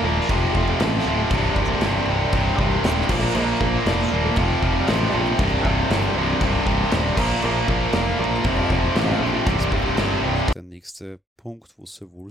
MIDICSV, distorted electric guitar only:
0, 0, Header, 1, 2, 480
1, 0, Start_track
1, 0, Tempo, 509338
1, 1242, Time_signature, 4, 2, 24, 8
1, 9922, End_track
2, 0, Start_track
2, 0, Title_t, "Distorted electric guitar"
2, 0, Program_c, 0, 30
2, 34, Note_on_c, 0, 46, 80
2, 38, Note_on_c, 0, 53, 93
2, 44, Note_on_c, 0, 58, 91
2, 263, Note_off_c, 0, 46, 0
2, 264, Note_off_c, 0, 53, 0
2, 267, Note_off_c, 0, 58, 0
2, 276, Note_on_c, 0, 41, 86
2, 284, Note_on_c, 0, 48, 101
2, 290, Note_on_c, 0, 53, 104
2, 515, Note_off_c, 0, 41, 0
2, 523, Note_off_c, 0, 48, 0
2, 526, Note_on_c, 0, 41, 84
2, 530, Note_off_c, 0, 53, 0
2, 534, Note_on_c, 0, 48, 101
2, 542, Note_on_c, 0, 53, 98
2, 738, Note_off_c, 0, 41, 0
2, 749, Note_on_c, 0, 41, 87
2, 752, Note_off_c, 0, 48, 0
2, 760, Note_off_c, 0, 53, 0
2, 763, Note_on_c, 0, 48, 99
2, 771, Note_on_c, 0, 53, 101
2, 991, Note_off_c, 0, 41, 0
2, 1000, Note_off_c, 0, 48, 0
2, 1002, Note_on_c, 0, 41, 84
2, 1004, Note_off_c, 0, 53, 0
2, 1011, Note_on_c, 0, 48, 91
2, 1015, Note_on_c, 0, 53, 99
2, 1228, Note_off_c, 0, 41, 0
2, 1232, Note_off_c, 0, 48, 0
2, 1234, Note_off_c, 0, 53, 0
2, 1248, Note_on_c, 0, 36, 95
2, 1257, Note_on_c, 0, 43, 110
2, 1265, Note_on_c, 0, 48, 116
2, 1478, Note_off_c, 0, 36, 0
2, 1482, Note_off_c, 0, 43, 0
2, 1489, Note_off_c, 0, 48, 0
2, 1489, Note_on_c, 0, 36, 76
2, 1493, Note_on_c, 0, 43, 90
2, 1500, Note_on_c, 0, 48, 97
2, 1720, Note_off_c, 0, 36, 0
2, 1731, Note_off_c, 0, 43, 0
2, 1731, Note_on_c, 0, 36, 89
2, 1734, Note_off_c, 0, 48, 0
2, 1743, Note_on_c, 0, 43, 102
2, 1745, Note_on_c, 0, 48, 112
2, 1962, Note_off_c, 0, 36, 0
2, 1965, Note_off_c, 0, 43, 0
2, 1971, Note_off_c, 0, 48, 0
2, 1974, Note_on_c, 0, 36, 88
2, 1976, Note_on_c, 0, 43, 97
2, 1982, Note_on_c, 0, 48, 97
2, 2196, Note_off_c, 0, 36, 0
2, 2204, Note_off_c, 0, 43, 0
2, 2207, Note_on_c, 0, 36, 100
2, 2208, Note_off_c, 0, 48, 0
2, 2215, Note_on_c, 0, 43, 103
2, 2219, Note_on_c, 0, 48, 106
2, 2426, Note_off_c, 0, 36, 0
2, 2436, Note_off_c, 0, 43, 0
2, 2437, Note_on_c, 0, 36, 87
2, 2441, Note_off_c, 0, 48, 0
2, 2448, Note_on_c, 0, 43, 85
2, 2453, Note_on_c, 0, 48, 101
2, 2658, Note_off_c, 0, 36, 0
2, 2667, Note_off_c, 0, 43, 0
2, 2669, Note_on_c, 0, 36, 90
2, 2673, Note_off_c, 0, 48, 0
2, 2678, Note_on_c, 0, 43, 96
2, 2684, Note_on_c, 0, 48, 110
2, 2903, Note_off_c, 0, 36, 0
2, 2908, Note_off_c, 0, 43, 0
2, 2911, Note_off_c, 0, 48, 0
2, 2917, Note_on_c, 0, 46, 88
2, 2923, Note_on_c, 0, 53, 98
2, 2932, Note_on_c, 0, 58, 102
2, 3142, Note_off_c, 0, 46, 0
2, 3148, Note_off_c, 0, 53, 0
2, 3153, Note_on_c, 0, 46, 94
2, 3155, Note_off_c, 0, 58, 0
2, 3159, Note_on_c, 0, 53, 105
2, 3166, Note_on_c, 0, 58, 102
2, 3383, Note_off_c, 0, 46, 0
2, 3390, Note_off_c, 0, 53, 0
2, 3394, Note_off_c, 0, 58, 0
2, 3395, Note_on_c, 0, 46, 80
2, 3401, Note_on_c, 0, 53, 83
2, 3405, Note_on_c, 0, 58, 89
2, 3624, Note_off_c, 0, 46, 0
2, 3633, Note_off_c, 0, 53, 0
2, 3635, Note_on_c, 0, 46, 99
2, 3639, Note_off_c, 0, 58, 0
2, 3644, Note_on_c, 0, 53, 95
2, 3650, Note_on_c, 0, 58, 98
2, 3869, Note_off_c, 0, 46, 0
2, 3872, Note_off_c, 0, 53, 0
2, 3878, Note_off_c, 0, 58, 0
2, 3880, Note_on_c, 0, 46, 85
2, 3884, Note_on_c, 0, 53, 93
2, 3890, Note_on_c, 0, 58, 97
2, 4110, Note_off_c, 0, 46, 0
2, 4111, Note_off_c, 0, 53, 0
2, 4114, Note_off_c, 0, 58, 0
2, 4114, Note_on_c, 0, 41, 90
2, 4118, Note_on_c, 0, 48, 95
2, 4129, Note_on_c, 0, 53, 104
2, 4337, Note_off_c, 0, 41, 0
2, 4343, Note_off_c, 0, 48, 0
2, 4348, Note_on_c, 0, 41, 79
2, 4355, Note_off_c, 0, 53, 0
2, 4355, Note_on_c, 0, 48, 86
2, 4366, Note_on_c, 0, 53, 87
2, 4584, Note_off_c, 0, 41, 0
2, 4593, Note_off_c, 0, 48, 0
2, 4596, Note_on_c, 0, 41, 88
2, 4598, Note_off_c, 0, 53, 0
2, 4604, Note_on_c, 0, 48, 101
2, 4610, Note_on_c, 0, 53, 98
2, 4820, Note_off_c, 0, 41, 0
2, 4831, Note_off_c, 0, 48, 0
2, 4831, Note_on_c, 0, 41, 78
2, 4836, Note_off_c, 0, 53, 0
2, 4843, Note_on_c, 0, 48, 90
2, 4848, Note_on_c, 0, 53, 94
2, 5066, Note_off_c, 0, 41, 0
2, 5071, Note_off_c, 0, 48, 0
2, 5074, Note_off_c, 0, 53, 0
2, 5085, Note_on_c, 0, 36, 107
2, 5095, Note_on_c, 0, 43, 109
2, 5097, Note_on_c, 0, 48, 115
2, 5308, Note_off_c, 0, 36, 0
2, 5319, Note_off_c, 0, 43, 0
2, 5319, Note_on_c, 0, 36, 80
2, 5325, Note_off_c, 0, 48, 0
2, 5330, Note_on_c, 0, 43, 85
2, 5337, Note_on_c, 0, 48, 93
2, 5546, Note_off_c, 0, 36, 0
2, 5555, Note_off_c, 0, 43, 0
2, 5557, Note_on_c, 0, 36, 87
2, 5563, Note_off_c, 0, 48, 0
2, 5567, Note_on_c, 0, 43, 98
2, 5574, Note_on_c, 0, 48, 106
2, 5798, Note_off_c, 0, 36, 0
2, 5802, Note_off_c, 0, 43, 0
2, 5809, Note_off_c, 0, 48, 0
2, 5809, Note_on_c, 0, 36, 79
2, 5813, Note_on_c, 0, 43, 95
2, 5820, Note_on_c, 0, 48, 99
2, 6031, Note_off_c, 0, 36, 0
2, 6036, Note_off_c, 0, 43, 0
2, 6042, Note_on_c, 0, 36, 105
2, 6047, Note_on_c, 0, 43, 102
2, 6049, Note_off_c, 0, 48, 0
2, 6061, Note_on_c, 0, 48, 116
2, 6274, Note_off_c, 0, 36, 0
2, 6283, Note_off_c, 0, 48, 0
2, 6285, Note_off_c, 0, 43, 0
2, 6285, Note_on_c, 0, 36, 80
2, 6294, Note_on_c, 0, 48, 100
2, 6296, Note_on_c, 0, 43, 91
2, 6510, Note_off_c, 0, 36, 0
2, 6518, Note_off_c, 0, 43, 0
2, 6521, Note_on_c, 0, 36, 99
2, 6526, Note_off_c, 0, 48, 0
2, 6530, Note_on_c, 0, 43, 99
2, 6537, Note_on_c, 0, 48, 109
2, 6750, Note_off_c, 0, 36, 0
2, 6755, Note_off_c, 0, 43, 0
2, 6758, Note_off_c, 0, 48, 0
2, 6766, Note_on_c, 0, 46, 83
2, 6772, Note_on_c, 0, 53, 101
2, 6776, Note_on_c, 0, 58, 104
2, 6988, Note_off_c, 0, 46, 0
2, 6998, Note_off_c, 0, 53, 0
2, 6999, Note_on_c, 0, 46, 104
2, 7003, Note_off_c, 0, 58, 0
2, 7009, Note_on_c, 0, 53, 106
2, 7014, Note_on_c, 0, 58, 115
2, 7223, Note_off_c, 0, 46, 0
2, 7232, Note_off_c, 0, 53, 0
2, 7235, Note_on_c, 0, 46, 80
2, 7238, Note_off_c, 0, 58, 0
2, 7243, Note_on_c, 0, 53, 89
2, 7250, Note_on_c, 0, 58, 86
2, 7465, Note_off_c, 0, 46, 0
2, 7472, Note_off_c, 0, 53, 0
2, 7476, Note_on_c, 0, 46, 93
2, 7478, Note_off_c, 0, 58, 0
2, 7483, Note_on_c, 0, 53, 92
2, 7489, Note_on_c, 0, 58, 95
2, 7708, Note_off_c, 0, 46, 0
2, 7713, Note_off_c, 0, 53, 0
2, 7720, Note_off_c, 0, 58, 0
2, 7720, Note_on_c, 0, 46, 84
2, 7724, Note_on_c, 0, 53, 95
2, 7731, Note_on_c, 0, 58, 99
2, 7949, Note_off_c, 0, 46, 0
2, 7951, Note_off_c, 0, 53, 0
2, 7954, Note_off_c, 0, 58, 0
2, 7958, Note_on_c, 0, 41, 96
2, 7963, Note_on_c, 0, 48, 94
2, 7978, Note_on_c, 0, 53, 95
2, 8203, Note_off_c, 0, 41, 0
2, 8207, Note_off_c, 0, 48, 0
2, 8211, Note_off_c, 0, 53, 0
2, 8214, Note_on_c, 0, 41, 83
2, 8219, Note_on_c, 0, 48, 91
2, 8222, Note_on_c, 0, 53, 90
2, 8435, Note_off_c, 0, 41, 0
2, 8444, Note_off_c, 0, 48, 0
2, 8446, Note_off_c, 0, 53, 0
2, 8447, Note_on_c, 0, 41, 101
2, 8456, Note_on_c, 0, 48, 93
2, 8458, Note_on_c, 0, 53, 101
2, 8669, Note_off_c, 0, 41, 0
2, 8673, Note_off_c, 0, 48, 0
2, 8680, Note_on_c, 0, 41, 92
2, 8681, Note_off_c, 0, 53, 0
2, 8685, Note_on_c, 0, 48, 91
2, 8692, Note_on_c, 0, 53, 97
2, 8908, Note_off_c, 0, 41, 0
2, 8910, Note_off_c, 0, 48, 0
2, 8914, Note_off_c, 0, 53, 0
2, 8918, Note_on_c, 0, 36, 110
2, 8926, Note_on_c, 0, 43, 97
2, 8932, Note_on_c, 0, 48, 113
2, 9151, Note_off_c, 0, 36, 0
2, 9155, Note_off_c, 0, 43, 0
2, 9162, Note_off_c, 0, 48, 0
2, 9162, Note_on_c, 0, 36, 87
2, 9166, Note_on_c, 0, 43, 86
2, 9174, Note_on_c, 0, 48, 87
2, 9387, Note_off_c, 0, 36, 0
2, 9393, Note_off_c, 0, 43, 0
2, 9398, Note_on_c, 0, 36, 95
2, 9401, Note_off_c, 0, 48, 0
2, 9404, Note_on_c, 0, 43, 111
2, 9412, Note_on_c, 0, 48, 105
2, 9627, Note_off_c, 0, 36, 0
2, 9636, Note_off_c, 0, 43, 0
2, 9638, Note_on_c, 0, 36, 85
2, 9644, Note_off_c, 0, 48, 0
2, 9647, Note_on_c, 0, 43, 91
2, 9655, Note_on_c, 0, 48, 85
2, 9869, Note_off_c, 0, 36, 0
2, 9876, Note_off_c, 0, 43, 0
2, 9880, Note_on_c, 0, 36, 95
2, 9883, Note_off_c, 0, 48, 0
2, 9887, Note_on_c, 0, 43, 95
2, 9922, Note_off_c, 0, 36, 0
2, 9922, Note_off_c, 0, 43, 0
2, 9922, End_track
0, 0, End_of_file